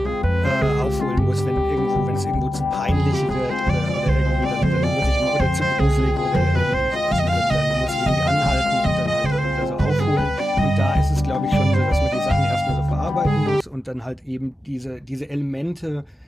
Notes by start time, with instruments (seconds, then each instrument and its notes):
0.04 hammered dulcimer G#3 C4 F4 G#4, clarinet G#4, darbuka tek
0.14 darbuka tek
0.23 upright bass F2, clarinet B4, darbuka tek
0.43 hammered dulcimer G#3 C4 F4 G#4, clarinet C5, darbuka tek
0.62 upright bass C2, clarinet G#4, darbuka dum
0.73 darbuka tek
0.81 hammered dulcimer G#3 C4 F4 G#4, clarinet G4, darbuka tek
0.91 darbuka tek
0.98 hammered dulcimer G#3 C4 F4 G#4, clarinet F4, darbuka tek
1.17 upright bass G2, clarinet G4, darbuka dum
1.29 darbuka tek
1.37 hammered dulcimer G3 B3 D4 G4, darbuka tek
1.48 darbuka tek
1.56 upright bass D2, darbuka tek
1.76 hammered dulcimer G3 B3 D4 G4, darbuka tek
1.87 darbuka tek
1.95 upright bass G2, darbuka tek, darbuka dum
2.15 hammered dulcimer G3 B3 D4 G4, darbuka tek
2.26 darbuka tek
2.33 upright bass D2, darbuka dum
2.53 hammered dulcimer G3 B3 D4 G4, darbuka tek
2.71 hammered dulcimer G3 B3 D4 G4, darbuka tek
2.88 upright bass F2, clarinet G#4, violin G#4, darbuka dum
3.02 darbuka tek
3.10 hammered dulcimer G#3 C4 F4 G#4, clarinet G4, violin G4
3.20 darbuka tek
3.29 upright bass C2, violin G#4, clarinet G#4, darbuka tek
3.39 darbuka tek
3.49 hammered dulcimer G#3 C4 F4 G#4, clarinet C5, violin C5, darbuka tek
3.59 darbuka tek
3.67 upright bass F2, violin D5, clarinet D5, darbuka tek, darbuka dum
3.77 darbuka tek
3.87 hammered dulcimer G#3 C4 F4 G#4, darbuka tek
3.98 darbuka tek
4.06 upright bass C2, violin C5, clarinet C5, darbuka dum
4.25 hammered dulcimer G#3 C4 F4 G#4, darbuka tek
4.35 darbuka tek
4.43 hammered dulcimer G#3 C4 F4 G#4, violin D5, clarinet D5, darbuka tek
4.61 upright bass F2, violin C5, clarinet C5, darbuka dum
4.73 darbuka tek
4.82 hammered dulcimer G#3 C4 F4 G#4, violin D5, clarinet D5, darbuka tek
4.93 darbuka tek
5.02 upright bass C2, darbuka tek
5.12 darbuka tek
5.21 hammered dulcimer G#3 C4 F4 G#4, darbuka tek
5.32 darbuka tek
5.40 upright bass F2, violin C5, clarinet C5, darbuka tek, darbuka dum
5.52 darbuka tek
5.59 hammered dulcimer G#3 C4 F4 G#4, clarinet C5, violin C5, darbuka tek
5.71 darbuka tek
5.79 upright bass C2, violin G#4, clarinet G#4, darbuka dum
5.97 hammered dulcimer G#3 C4 F4 G#4, darbuka tek
6.09 darbuka tek
6.15 hammered dulcimer G#3 C4 F4 G#4, violin G#4, clarinet G#4, darbuka tek
6.34 upright bass F2, violin C5, clarinet C5, darbuka dum
6.45 darbuka tek
6.54 hammered dulcimer G#3 C4 F4 G#4, clarinet B4, violin B4, darbuka tek
6.64 darbuka tek
6.72 upright bass C2, violin C5, clarinet C5, darbuka tek
6.92 hammered dulcimer G#3 C4 F4 G#4, violin D#5, clarinet D#5, darbuka tek
7.03 darbuka tek
7.11 upright bass F2, violin F5, clarinet F5, darbuka tek, darbuka dum
7.18 violin D#5, clarinet D#5
7.23 violin F5, darbuka tek
7.29 hammered dulcimer G#3 C4, clarinet F5, darbuka tek
7.33 hammered dulcimer F4 G#4
7.41 darbuka tek
7.50 upright bass C2, clarinet D#5, violin D#5, darbuka dum
7.69 hammered dulcimer G#3 C4 F4 G#4, darbuka tek
7.80 darbuka tek
7.87 hammered dulcimer G#3 C4 F4 G#4, clarinet F5, violin F5, darbuka tek
8.06 upright bass F2, clarinet D#5, violin D#5, darbuka dum
8.17 darbuka tek
8.25 hammered dulcimer G#3 C4 F4 G#4, violin F5, clarinet F5, darbuka tek
8.46 upright bass C2, darbuka tek
8.56 darbuka tek
8.64 hammered dulcimer G#3 C4 F4 G#4, darbuka tek
8.76 darbuka tek
8.84 upright bass F2, violin D#5, clarinet D#5, darbuka tek, darbuka dum
8.96 darbuka tek
9.03 hammered dulcimer G#3 C4 F4 G#4, darbuka tek
9.07 violin D#5, clarinet D#5
9.24 upright bass C2, clarinet C5, violin C5, darbuka dum
9.31 clarinet B4, violin B4, darbuka tek
9.38 clarinet C5, violin C5
9.42 hammered dulcimer G#3 C4 F4 G#4, darbuka tek
9.60 hammered dulcimer G#3 C4 F4 G#4, darbuka tek
9.72 darbuka tek
9.79 upright bass G2, violin B4, clarinet B4, darbuka dum
9.84 violin C5, clarinet C5
9.89 violin B4, clarinet B4, darbuka tek
9.99 hammered dulcimer G3 B3 D4 G4, violin G#4, clarinet G#4, darbuka tek
10.17 upright bass D2, clarinet B4, violin B4, darbuka tek
10.38 hammered dulcimer G3 B3 D4 G4, violin D5, clarinet D5, darbuka tek
10.49 darbuka tek
10.57 upright bass G2, violin D#5, clarinet D#5, darbuka tek, darbuka dum
10.78 hammered dulcimer G3 B3 D4 G4, darbuka tek
10.87 darbuka tek
10.95 upright bass D2, darbuka dum
11.15 hammered dulcimer G3 B3 D4 G4, darbuka tek
11.25 darbuka tek
11.34 hammered dulcimer G3 B3 D4 G4, darbuka tek
11.52 upright bass G2, clarinet D5, violin D5, darbuka dum
11.73 hammered dulcimer G3 B3 D4 G4, clarinet C5, violin C5, darbuka tek
11.83 darbuka tek
11.91 upright bass D2, clarinet D5, violin D5, darbuka tek
12.12 hammered dulcimer G3 B3 D4 G4, clarinet D#5, violin D#5, darbuka tek
12.21 darbuka tek
12.30 upright bass G2, clarinet F5, violin F5, darbuka tek, darbuka dum
12.40 darbuka tek
12.50 hammered dulcimer G3 B3 D4 G4, darbuka tek
12.60 darbuka tek
12.69 upright bass D2, darbuka dum
12.88 hammered dulcimer G3 B3 D4 G4, darbuka tek
12.98 darbuka tek
13.07 hammered dulcimer G3 B3 D4 G4, darbuka tek
13.24 upright bass G#2, clarinet G#4, violin G#4, darbuka dum
13.36 darbuka tek
13.45 hammered dulcimer G#3 C4 D#4 G#4, clarinet G4, violin G4, darbuka tek
13.55 darbuka tek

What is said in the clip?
äh, aufholen muss, wenn irgendwo, wenn es irgendwo zu peinlich wird oder oder irgendwie, dann dann muss ich immer oder zu gruselig oder irgendwie sowas. Ne? Dann dann muss ich irgendwie anhalten und dann halt da, da so aufholen. Und da ist es, glaube ich, schon so, dass man die Sachen erstmal so verarbeiten muss und dann halt eben diese diese Elemente